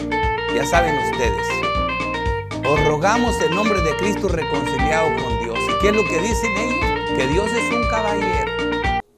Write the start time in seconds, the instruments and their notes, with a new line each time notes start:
Already playing: fingered electric bass A#1, nylon-string guitar A4
0.00 nylon-string guitar A#3 D4
0.12 clean electric guitar A4, closed hi-hat
0.23 kick, closed hi-hat
0.38 clean electric guitar A#4
0.48 nylon-string guitar A#3 D4 A4, cross-stick, closed hi-hat
0.62 clean electric guitar A#4, closed hi-hat
0.74 fingered electric bass A#1, nylon-string guitar F3 A#3 F4, clean electric guitar G4, muted nylon-string guitar stroke, kick, cross-stick, closed hi-hat
0.88 clean electric guitar A4
0.99 fingered electric bass A#1, nylon-string guitar A#3 F4 G4, closed hi-hat
1.13 clean electric guitar A#4, cross-stick, closed hi-hat
1.24 fingered electric bass A#1, kick, closed hi-hat
1.38 clean electric guitar A#4
1.49 nylon-string guitar A#3 F4 G4, clean electric guitar C5, closed hi-hat
1.63 clean electric guitar D5, cross-stick, closed hi-hat
1.75 fingered electric bass A#1, nylon-string guitar F3 C4 D#4 A4, kick, closed hi-hat
1.89 clean electric guitar C5
2.00 nylon-string guitar D#4 A4, cross-stick, closed hi-hat
2.05 nylon-string guitar C4
2.14 clean electric guitar A#4, closed hi-hat
2.25 fingered electric bass G1, kick, closed hi-hat
2.51 fingered electric bass A1, nylon-string guitar C4 D#4 A4, cross-stick, closed hi-hat
2.65 clean electric guitar C5, closed hi-hat
2.76 fingered electric bass A#1, nylon-string guitar F3 A#3 D4 A4, clean electric guitar A4, kick, cross-stick, closed hi-hat
2.90 muted clean electric guitar stroke
3.01 fingered electric bass A#1, nylon-string guitar A#3 D4 A4, closed hi-hat
3.15 clean electric guitar A#4, cross-stick, closed hi-hat
3.27 fingered electric bass F2, kick, closed hi-hat
3.40 clean electric guitar A#4
3.51 nylon-string guitar A#3 D4 A4, clean electric guitar C5, closed hi-hat
3.66 clean electric guitar D5, cross-stick, closed hi-hat
3.77 fingered electric bass A#1, kick, closed hi-hat
3.91 clean electric guitar A#4
4.03 nylon-string guitar A#3 D4 A4, cross-stick, closed hi-hat
4.16 muted clean electric guitar stroke, closed hi-hat
4.28 kick, closed hi-hat
4.42 clean electric guitar A#4
4.53 nylon-string guitar A#3 D4 A4, cross-stick, closed hi-hat
4.66 clean electric guitar A#4, closed hi-hat
4.78 fingered electric bass A#1, nylon-string guitar F3 A#3 F4, clean electric guitar G4, muted nylon-string guitar stroke, kick, cross-stick, closed hi-hat
4.92 clean electric guitar A4
5.03 fingered electric bass A#1, nylon-string guitar A#3 F4 G4, closed hi-hat
5.17 clean electric guitar A#4, cross-stick, closed hi-hat
5.30 fingered electric bass A#1, kick, closed hi-hat
5.44 muted clean electric guitar stroke
5.55 nylon-string guitar A#3 F4 G4, clean electric guitar C5, closed hi-hat
5.69 clean electric guitar D5, cross-stick, closed hi-hat
5.80 fingered electric bass A#1, nylon-string guitar C4 D#4 A4, muted nylon-string guitar stroke, kick, closed hi-hat
5.94 clean electric guitar C5
6.06 nylon-string guitar C4 D#4, cross-stick, closed hi-hat
6.19 clean electric guitar A#4, closed hi-hat
6.31 kick, closed hi-hat
6.44 clean electric guitar C5
6.56 nylon-string guitar D#4 A4, cross-stick, closed hi-hat
6.60 nylon-string guitar C4
6.69 clean electric guitar C5, closed hi-hat
6.81 fingered electric bass A#1, nylon-string guitar F3 D4 A4, clean electric guitar A4, muted nylon-string guitar stroke, kick, cross-stick, closed hi-hat
6.96 clean electric guitar A#4
7.06 fingered electric bass A#1, nylon-string guitar A#3 D4 A4, closed hi-hat
7.20 clean electric guitar A#4, cross-stick, closed hi-hat
7.32 fingered electric bass F2, kick, closed hi-hat
7.46 clean electric guitar A#4
7.57 nylon-string guitar A#3 D4 A4, clean electric guitar C5, closed hi-hat
7.71 clean electric guitar D5, cross-stick, closed hi-hat
7.82 fingered electric bass A#1, kick, closed hi-hat
7.97 clean electric guitar A#4
8.07 nylon-string guitar D4 A4, cross-stick, closed hi-hat
8.13 nylon-string guitar A#3
8.21 clean electric guitar A4, closed hi-hat
8.33 kick, closed hi-hat
8.47 clean electric guitar A#4
8.58 nylon-string guitar A#3 D4 A4, cross-stick, closed hi-hat
8.72 clean electric guitar A#4, closed hi-hat
8.83 fingered electric bass A#1, nylon-string guitar F3 A#3 F4, clean electric guitar G4, muted nylon-string guitar stroke, kick, cross-stick, closed hi-hat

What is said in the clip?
ya saben ustedes, os rogamos en nombre de Cristo reconciliado con Dios. ¿Y qué es lo que dicen ellos? Que Dios es un caballero,